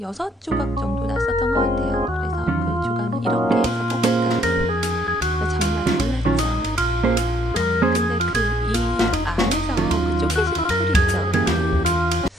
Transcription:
0.50 A#1 G#3 C#4 D#4 F4
0.77 C#4
1.16 A#4
1.29 F1
1.55 G#3 C4 C#4 F4
1.94 G#4
2.07 D#2 F#4
2.33 F4
2.46 E2 D#3 F#3 C#4 F4
2.85 A#2
3.13 C#4
3.25 F#3 A#3 C#4 D#4 F4
3.50 A#2 A#3 C#4 G#4 C5
3.64 A#2 F4, kick, ride
3.90 ride
4.03 A#3 C#4 G#4 C5, hi-hat pedal, ride
4.30 snare
4.43 F2 A#4, kick, ride
4.69 G#4
4.83 hi-hat pedal, ride
5.07 F2 G#4
5.21 D#2 F#4, kick, ride
5.61 F4, hi-hat pedal, ride
5.85 D#2 D#3 F#3 C#4 F4, snare, ride
5.99 A#1 C#4, kick, ride
6.25 D#3 F#3 C#4 F4
6.38 D#4, hi-hat pedal, ride
6.64 G#1, ride
6.77 A#1 F4, kick, ride
7.04 A#3 C#4 G#4 C5
7.17 hi-hat pedal, ride
7.54 F2 G#4 A#4, kick, ride
7.82 A#3 C#4 G#4 C5
7.95 hi-hat pedal, ride
8.20 F4, ride
8.34 A#1 G#4, kick, ride
8.74 F4, hi-hat pedal, ride
8.99 A1, snare, ride
9.13 F1 D#4, kick, ride
9.38 C#4, snare
9.51 D#4, hi-hat pedal, ride
9.77 D#3 F#3 C#4 F4, ride
9.90 D#2 F4, kick, ride
10.30 hi-hat pedal, ride
10.36 F#4
10.47 F4
10.55 D#2 E4, ride
10.65 F#2 F4, kick, ride
10.70 A#4
10.95 G#4, kick, ride
11.08 hi-hat pedal
11.33 E3 A#3 C#4 G4 G#4, ride
11.46 E2 G4, kick, snare, ride
11.73 kick
11.85 F4, hi-hat pedal, ride
12.11 ride
12.23 C#4

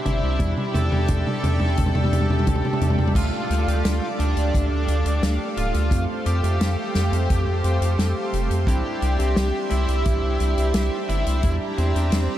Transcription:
Already playing: C4 D4 G4 D5 E5 C6
0.06 G1 E4, closed hi-hat, mid tom
0.23 C2
0.39 E2 G3 D4 E4 G5, kick, closed hi-hat, mid tom
0.57 mid tom
0.74 E2 A4, closed hi-hat, mid tom
0.92 E2 G3 D4 G4, mid tom
1.08 E2, kick, closed hi-hat, mid tom
1.27 mid tom
1.44 E2, closed hi-hat, mid tom
1.60 E2, mid tom
1.77 E2, kick, closed hi-hat, mid tom
1.86 mid tom
1.95 E2, mid tom
2.04 mid tom
2.12 E2, closed hi-hat, mid tom
2.21 mid tom
2.29 E2, mid tom
2.39 mid tom
2.47 D2, kick, closed hi-hat, mid tom
2.55 mid tom
2.65 mid tom
2.73 mid tom
2.81 E2, closed hi-hat, mid tom
2.90 mid tom
2.98 E2, mid tom
3.07 mid tom
3.15 D2 A3 D4 F4 A4 D5 F5 D6, kick, closed hi-hat, crash
3.50 D2, closed hi-hat
3.67 D2 A3 D4 G4, closed hi-hat
3.85 D2, snare, closed hi-hat
4.19 D2 D4 D5, closed hi-hat
4.37 D2, closed hi-hat
4.55 D2, kick, closed hi-hat
4.71 D2
4.88 D2, closed hi-hat
5.06 D2, closed hi-hat
5.23 D2, snare, closed hi-hat
5.57 D1 F4 F5, closed hi-hat
5.74 D2, closed hi-hat
5.91 F2 A3 C4 F4 C5 C6, kick, closed hi-hat
6.26 F2 G4 G5, closed hi-hat
6.43 F2 A3 C4 G4, closed hi-hat
6.61 F2, snare, closed hi-hat
6.95 F2, snare, closed hi-hat
7.12 F2, closed hi-hat
7.30 F2, kick, closed hi-hat
7.64 F2, closed hi-hat
7.81 F2, closed hi-hat
7.98 F2, snare, closed hi-hat
8.33 F1, closed hi-hat
8.50 F2, closed hi-hat
8.67 C2 C4 D4 E4 G4 D5 E5 G5, kick, closed hi-hat
9.02 C2, closed hi-hat
9.19 C2 C4 D4 G4, closed hi-hat
9.36 C2, snare, closed hi-hat
9.70 C2 E4 E5, closed hi-hat
9.88 C2, closed hi-hat
10.05 C2, kick, closed hi-hat
10.22 C2
10.40 C2, closed hi-hat
10.57 C2, closed hi-hat
10.74 C2, snare, closed hi-hat
11.09 G1 E4 E5, closed hi-hat
11.26 C2, closed hi-hat
11.43 E2 G3 D4 E4 E5 A#5, kick, closed hi-hat
11.78 E2 C4 C5, closed hi-hat
11.95 E2 G3 D4 G4, closed hi-hat
12.12 E2, snare, closed hi-hat

